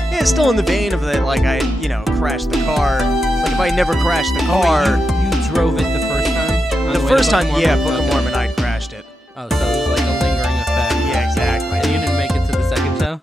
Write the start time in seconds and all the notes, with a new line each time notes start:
Already playing: A1 E5
0.21 A1 C3 C4 E4 A4, kick, closed hi-hat
0.44 A3, closed hi-hat
0.56 A1
0.67 A1 E4, snare, closed hi-hat
0.90 A1 A4, closed hi-hat
1.13 A1 C4 E4 A4 C5, kick, closed hi-hat
1.37 A1 A5, kick, closed hi-hat
1.60 A1 E6, snare, closed hi-hat
1.83 A1 A6, closed hi-hat
2.07 E1 D3 B3 E4 G4, kick, closed hi-hat
2.30 B3, closed hi-hat
2.42 E1
2.53 E1 E4 E5, snare, closed hi-hat
2.76 E1 G4 G5, kick, closed hi-hat
2.99 E1 B3 E4 G4 D5, closed hi-hat
3.23 E1 B5, closed hi-hat
3.46 E1 E6, snare, closed hi-hat
3.69 E1 G6, closed hi-hat
3.92 C2 D3 C4 E4 G4 B5, kick, closed hi-hat
4.16 C4, closed hi-hat
4.27 C2
4.39 C2 E4 A5, snare, closed hi-hat
4.62 C2 G4 G5, closed hi-hat
4.85 C2 C4 E4 G4 D5 G5, kick, closed hi-hat
5.09 C2 C6, kick, closed hi-hat
5.32 C2 E6, snare, closed hi-hat
5.55 A1 C4 E4 A4 A6, kick, closed hi-hat
5.79 C3 E5, kick, closed hi-hat
6.02 A3, closed hi-hat
6.14 A1
6.25 A1 E4, snare, closed hi-hat
6.49 A1 A4, kick, closed hi-hat
6.71 A1 C4 E4 A4 C5, closed hi-hat
6.95 A1 A5, closed hi-hat
7.18 A1 E5 E6, snare, closed hi-hat
7.41 A1 D5 A6, closed hi-hat
7.65 C2 D3 C4 E4 G4, kick, closed hi-hat
7.88 C4, closed hi-hat
8.00 C2
8.11 C2 E4, snare, closed hi-hat
8.35 C2 G4, closed hi-hat
8.58 kick, snare
9.51 D2 D3 D4 F4 A4 D5, kick, closed hi-hat, crash
9.63 F5
9.74 closed hi-hat
9.86 D2 D5
9.97 D2 A3 F5, snare, clap, closed hi-hat
10.21 D2 F4 C5, kick, closed hi-hat
10.44 D2 D5 A5, closed hi-hat
10.67 D2 D5 F5, closed hi-hat
10.90 D2 D4 F4 A4 A5, snare, clap, closed hi-hat
11.14 D2 G5 F6, closed hi-hat
11.37 F2 C3 C4 F4 A4 F5, kick, closed hi-hat
11.49 G5
11.60 F5, closed hi-hat
11.72 F2 F5
11.83 F2 A3 F5, snare, clap, closed hi-hat
12.06 F2 F4 D5, closed hi-hat
12.30 F2 C5, kick, closed hi-hat
12.53 F2 C5 F5, kick, closed hi-hat
12.76 F2 C4 F4 G4 A5, snare, clap, closed hi-hat
13.00 F2 F6, kick, closed hi-hat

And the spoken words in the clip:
it's still in the vein of that. Like I had, you know, crashed the car. Like if I never crashed the Oh, car, wait, you, you drove it the first time. On the way to first Book of time, Mormon? yeah, Book of Okay. Mormon, I'd crashed it. Oh, so it was like a lingering effect. Yeah, of- exactly. And you didn't make it to the second show.